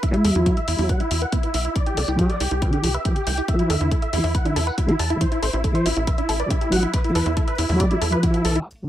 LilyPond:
<<
  \new Staff \with { instrumentName = "Supersaw synth" } { \time 4/4 \key e \minor \tempo 4 = 139 e''16 e'16 e''16 e'16 e'16 e''16 e'16 e'16 fis''16 e'16 e'16 fis''16 e'16 e'16 e''16 e'16 | d''16 g'16 d''16 g'16 g'16 d''16 g'16 g'16 g''16 g'16 g'16 e''16 g'16 g'16 g''16 g'16 | e''16 e'16 e''16 e'16 e'16 e''16 e'16 e'16 fis''16 e'16 e'16 fis''16 e'16 e'16 a''16 e'16 | c''16 e'16 c''16 e'16 e'16 c''16 e'16 e'16 e''16 e'16 e'16 d''16 e'16 e'16 fis''16 e'16 |
b'16 e'16 b'16 e'16 e'16 b'16 e'16 e'16 d''16 e'16 e'16 b'16 e'16 e'16 a'16 e'16 | }
  \new Staff \with { instrumentName = "Synth arpeggio sound" } { \time 4/4 \key e \minor e'16 e'16 a'16 e'16 a'16 e''16 e'16 e'16 b'16 d'16 fis'16 b'16 b16 b'16 e'16 e'16 | e'16 e'16 a'16 e'16 a'16 e''16 e'16 e'16 b'16 d'16 a'16 b'16 g'16 g'16 e'16 e'16 | e'16 e'16 a'16 e'16 a'16 e''16 e'16 e'16 b'16 d'16 a'16 b'16 fis'16 fis'16 e'16 e'16 | e'16 e'16 a'16 e'16 a'16 e''16 e'16 e'16 b'16 d'16 a'16 b'16 g'16 g'16 e'16 e'16 |
e'16 e'16 a'16 e'16 a'16 e''16 e'16 e'16 b'16 d'16 a'16 b'16 fis'16 fis'16 e'16 e'16 | }
  \new Staff \with { instrumentName = "Analog synth bass" } { \clef bass \time 4/4 \key e \minor r8 e,16 e,16 r8 e,16 e,16 r8 e,16 r8. b,,16 r16 | r8 c,16 c,16 r8 c,16 c,16 r8 c,16 r8. c,16 r16 | r8 e,16 e,16 r8 e,16 e,16 r8 e,16 r8. e,16 r16 | r8 a,,16 a,,16 r8 a,,16 a,,16 r8 a,,16 r8. a,,16 r16 |
r8 e,16 e,16 r8 e,16 e,16 r8 e,16 r8. b,,16 r16 | }
  \new DrumStaff \with { instrumentName = "Drums" } \drummode { \time 4/4 <hh bd>16 hh16 hho16 hh16 <hh bd>16 hh16 hho16 hho16 <hh bd>16 hh16 hho16 hh16 <hh bd>16 hh16 hho16 hh16 | <hh bd>16 hh16 hho16 hh16 <hh bd>16 hh16 hho16 hh16 <hh bd>16 hh16 hho16 hh16 <hh bd>16 hh16 hho16 hh16 | <hh bd>16 hh16 hho16 hh16 <hh bd>16 hh16 hho16 hho16 <hh bd>16 hh16 hho8 <hh bd>16 hh16 hho16 hh16 | <hh bd>16 hh16 hho16 hh16 <hh bd>16 hh16 hho16 hh16 <hh bd>16 hh16 hho16 hh16 <hh bd>16 hh16 hho16 hh16 |
<hh bd>16 hh16 hho16 hh16 <hh bd>16 hh16 hho16 hho16 <hh bd>16 hh16 hho16 hh16 <hh bd>16 hh16 hho16 hh16 | }
>>